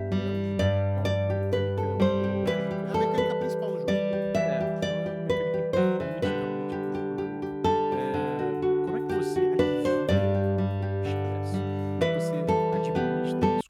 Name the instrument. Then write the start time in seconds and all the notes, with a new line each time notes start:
nylon-string guitar
Already playing: G2 G3 B3 G4 E5
0.12 G3
0.59 G2 D5
1.05 D5
1.30 G4
1.53 B4
1.78 A4
2.00 G3 C5
2.24 G4
2.45 E3 B4
2.71 G4
2.94 A4
3.18 B4
3.41 G4
3.88 G3 D5
4.13 G4
4.35 E3 E5
4.61 G4
4.82 D5
5.06 G4
5.29 B4
5.54 G4
5.73 F#3 C5
6.00 E3
6.22 D3 G3 G4 B4
6.72 G4
6.95 G4
7.18 G4
7.42 G4
7.64 G3 A4
7.92 G4
8.14 D3
8.39 F#4
8.62 F#4
8.87 F#4
9.09 F#4 G4
9.36 F#4
9.59 D4 B4
9.84 F#4 C5
10.09 G2 G3 G4 D5
10.35 G4
10.58 G3
10.82 G4
11.05 D3
11.54 G3
12.01 E3 B4
12.47 G3 A4
12.72 G3
12.95 B3 G4
13.42 G3 A4